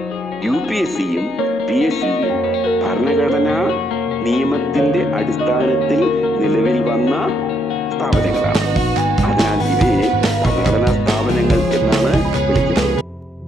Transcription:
Already playing: F#3 D#4
0.11 G#4
0.32 C#4
0.42 D#4
0.53 F#4
0.64 G#4
0.75 C#4
0.86 D#4
0.95 G#4
1.17 D#4
1.38 A#3 C#5
1.60 A#3
1.81 B3
1.91 C#4
2.02 F#4 D#5
2.23 A#3 C#5
2.44 B3
2.54 C#4
2.64 F#4 A#4
2.86 A#3
3.07 A#3 A#4
3.28 A#3 C#5
3.49 C#4
3.69 F#4
3.91 A#3
4.11 C#4
4.33 F#4
4.54 A#3
4.75 D#3 C#5
4.97 A#3
5.18 C#4
5.39 F#4 D#5
5.60 A#3 C#5
5.81 C#4
6.02 F#4 A#4
6.23 A#3 A#4
6.44 D#3 A#4
6.65 A#3 C#5
6.87 C#4
7.07 F#4
7.29 A#3
7.49 C#4
7.70 F#4
7.91 A#3
8.12 G#1 B3 F#4 D#5, kick, open hi-hat
8.33 B3 D#5, hi-hat pedal, open hi-hat
8.44 G#1
8.54 G#1 D#4, snare, clap, hi-hat pedal, open hi-hat
8.75 A#1 F#4 F#5, kick, hi-hat pedal, open hi-hat
8.97 G#1 B3 G#5, clap, hi-hat pedal, open hi-hat
9.18 G#2 D#4 G#5, kick, hi-hat pedal, open hi-hat
9.38 G#1 F#4 B4, snare, clap, hi-hat pedal, open hi-hat
9.60 G#1 B3 F#5, hi-hat pedal, open hi-hat
9.81 G#1 B3, kick, hi-hat pedal, open hi-hat
10.02 B3 F#5, snare, hi-hat pedal, open hi-hat
10.13 G#1
10.23 G#1 D#4 F5, snare, clap, hi-hat pedal, open hi-hat
10.44 A#1 F#4 D#5, kick, hi-hat pedal, open hi-hat
10.65 G#1 B3, kick, clap, hi-hat pedal, open hi-hat
10.87 G#2 D#4, kick, hi-hat pedal, open hi-hat
11.08 G#1 F#4 A#4, snare, clap, hi-hat pedal, open hi-hat
11.29 C#2 F3 G#4, hi-hat pedal, open hi-hat
11.50 F3 C#5, kick, hi-hat pedal, open hi-hat
11.71 B3, snare, hi-hat pedal, open hi-hat
11.82 C#2
11.92 C#2 C#4, snare, clap, hi-hat pedal, open hi-hat
12.13 C#2 G#4 D#5, kick, hi-hat pedal, open hi-hat
12.34 C#2 B3 C#5, clap, hi-hat pedal, open hi-hat
12.55 C#3 C#4, kick, hi-hat pedal, open hi-hat
12.76 C#2 G#4 B4, snare, clap, hi-hat pedal, open hi-hat
12.96 C#2 B3 B4, hi-hat pedal

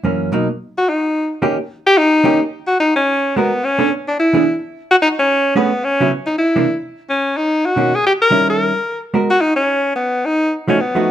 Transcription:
0.04 F#2 E3 A#3 C#4
0.32 B2 F#3 A#3 D#4
0.78 F#4
0.89 D#4
1.42 D#3 A#3 C#4 G4
1.87 G4
1.98 D#4
2.24 D#3 A#3 C#4 G4
2.67 F#4
2.80 D#4
2.96 C#4
3.36 G#3 B3 F#4 A#4
3.64 C#4
3.79 B3 D4 A4 C#5
4.08 D4
4.19 E4
4.33 E3 B3 D4 G#4
4.91 F#4
5.02 D#4
5.19 C#4
5.56 A3 B3 C#4 G#4 B4
5.84 C#4
6.00 C#3 F#3 B3 E4
6.27 D#4
6.39 E4
6.56 C3 E3 A#3 D4
7.10 C#4
7.37 D#4
7.66 F#4
7.76 B2 D#3 A#3 C#4
7.95 G#4
8.07 G4
8.22 A#4
8.31 D#3 G3 C#4 E4
8.50 A#4
9.14 G#3 B3 F#4 A#4
9.30 F#4
9.41 D#4
9.56 C#4
9.96 B3
10.25 D#4
10.68 F3 A3 C#4 D#4 F#4
10.81 B3
10.95 F3 A3 D#4 F#4

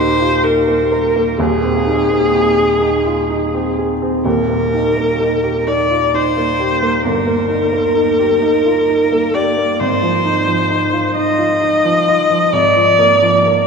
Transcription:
Already playing: D#1 D#2 A#3 D#4 A#4 C5
0.20 F4
0.44 D#4 A#4
0.68 A#3
0.92 A#4
1.16 A#3
1.38 D#1 D#2 G#4
1.63 C4
1.87 D#4
2.10 C4
2.34 D#4
2.58 G#4
2.81 D#4
3.06 F4
3.29 D#4
3.54 C4
3.78 G#4
4.02 C4
4.24 D#1 D#2 A#4
4.50 A#3
4.73 D#4
4.97 A#3
5.20 D#4
5.43 G4
5.67 D#4 D5
5.90 F4
6.14 D#4 C5
6.37 A#3
6.60 G4
6.82 A#3
7.05 G1 A#4
7.26 A#3
7.49 D#4
7.73 A#3
7.95 D#4
8.19 G4
8.42 D#4
8.65 F4
8.89 D#4
9.12 A#3
9.34 G4 D5
9.57 A#3
9.79 G#1 C5
10.02 F3
10.25 D#4
10.47 F3
10.70 D#4
10.93 F4
11.15 D#4 D#5
11.38 F4
11.61 D#4
11.85 F3
12.08 F4
12.31 F3
12.53 G#1 D5
12.76 F3
12.99 A#3
13.22 F3
13.46 A#3

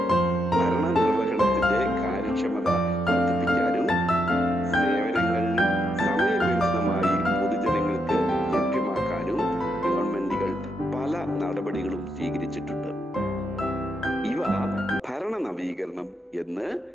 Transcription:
0.09 F2 C5 C6
0.52 A3 C4 A#4 A#5
0.96 A3 C4 A4 A5
1.39 C2 C5 C6
1.62 F5 F6
1.86 A3 C4
2.27 A3 C4
2.66 F2 D5 D6
3.07 A3 C4 D4 F5 F6
3.47 A3 C4 D4 F5 F6
3.89 F2 A5 A6
4.09 E5 E6
4.28 A3 C4 D4 F5 F6
4.74 A3 C4 D4 G5 G6
5.15 F2 F5 F6
5.58 G3 B3 D4 G5 G6
5.99 G3 B3 D4 A5 A6
6.19 G5 G6
6.40 F2 F5 F6
6.61 D5 D6
6.85 G3 B3 D4
7.03 E5 E6
7.25 G3 B3 D4 F5 F6
7.66 E2 C5 C6
8.09 G3 C4 E4 A4 A5
8.29 G4 G5
8.53 G3 C4 E4 D5 D6
8.74 C5 C6
8.96 A1 C5 C6
9.39 F3 C4 F4 A4 A5
9.61 B4 B5
9.83 F3 C4 F4 C5 C6
10.30 G1 B4 B5
10.79 D3 D4 G4
11.27 D3 D4 G4
11.73 D2
12.20 D3 D4 G4
12.68 D3 D4 G4
13.14 C1 C2 C5 C6
13.58 E3 C4 G4 E5 E6
14.03 E3 C4 G4 G5 G6
14.45 G1 G2 E5 E6
14.78 F6
14.89 E3 C4 G4 G5 G6

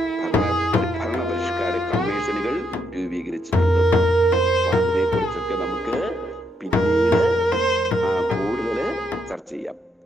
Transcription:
Already playing: E4 G#4 A#4
0.28 A#4
0.34 F2 G#4, frame drum
0.73 F4, frame drum
0.94 E4
1.14 F4, frame drum
1.22 F4
1.29 F4
1.37 F4
1.46 F4
1.52 F4
1.59 F4
1.67 F4
1.75 F4
1.82 F4
1.88 A#4
1.92 C2 G#4, frame drum
2.73 frame drum
3.53 F2 A#4, frame drum
3.60 A#4
3.67 A#4
3.76 A#4
3.85 A#4
3.91 A#4, frame drum
4.07 A#4
4.13 A#4
4.21 A#4
4.32 C5, frame drum
4.65 G#4
4.72 A#4, frame drum
5.12 C2 G#4, frame drum
5.93 frame drum
6.66 G#4
6.72 F2 A#4, frame drum
7.12 frame drum
7.32 A#4
7.46 A#4
7.52 C5, frame drum
7.85 C5
7.91 A#4, frame drum
8.30 C2 G#4, frame drum
9.12 frame drum

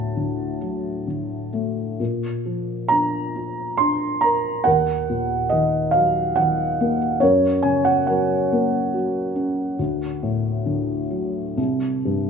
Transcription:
Already playing: D2 A2 F#5 A5
0.16 D3
0.62 F#3
1.07 D3
1.53 A3
2.00 A#2
2.46 F3
2.88 D4 A#5
3.36 F4
3.78 D4 C6
4.21 A#4 A#5
4.64 D#2 A#4 F#5
5.10 A#2
5.49 D#3 D#5
5.91 F#3 F5
6.36 D#3 F#5
6.81 A#3
7.20 F#2 A#4 C#5
7.62 C#3 G#5
7.85 F#5
8.07 F#3 A#4 F#5
8.53 A#3
8.94 F#3
9.36 C#4
9.79 D2
10.23 A2
10.66 D3
11.10 F#3
11.57 C2
12.05 G2

